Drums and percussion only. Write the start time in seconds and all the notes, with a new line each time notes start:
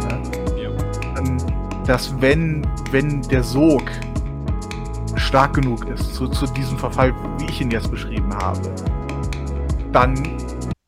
0.01 shaker
0.10 finger snap
0.24 shaker
0.33 finger snap, cabasa
0.47 kick, cross-stick, shaker
0.79 kick, cross-stick, cabasa
0.93 shaker
1.02 finger snap
1.16 shaker
1.25 cabasa, shaker
1.39 shaker
1.48 kick
1.71 finger snap, cross-stick
1.85 kick, shaker
1.94 finger snap
2.08 shaker
2.31 kick, cross-stick, shaker
2.63 kick
2.77 shaker
2.86 finger snap
3.00 shaker
3.10 shaker
3.23 shaker
3.33 kick
3.56 cross-stick
3.70 shaker
3.79 finger snap
3.93 shaker
4.02 finger snap
4.16 kick, cross-stick, shaker
4.48 kick, cross-stick
4.62 shaker
4.71 finger snap
4.85 shaker
4.94 shaker
5.08 shaker
5.17 kick
5.40 finger snap, cross-stick
5.54 kick, shaker
5.63 finger snap
5.77 shaker
6.00 kick, cross-stick, shaker
6.33 kick
6.46 shaker
6.56 finger snap
6.70 shaker
6.79 shaker
6.93 shaker
7.02 kick
7.25 cross-stick
7.39 shaker
7.48 finger snap
7.62 shaker
7.71 finger snap
7.85 kick, cross-stick, shaker
8.17 kick, cross-stick
8.31 shaker
8.40 finger snap
8.54 shaker
8.63 shaker
8.78 shaker
8.87 kick
9.09 finger snap, cross-stick
9.23 kick, shaker
9.33 finger snap
9.47 shaker
9.70 kick, cross-stick, shaker
10.02 kick
10.16 shaker
10.25 finger snap
10.39 shaker
10.48 shaker
10.62 shaker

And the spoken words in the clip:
ne? Ja. Ähm, dass wenn, wenn der Sog stark genug ist zu, zu diesem Verfall, wie ich ihn jetzt beschrieben habe, dann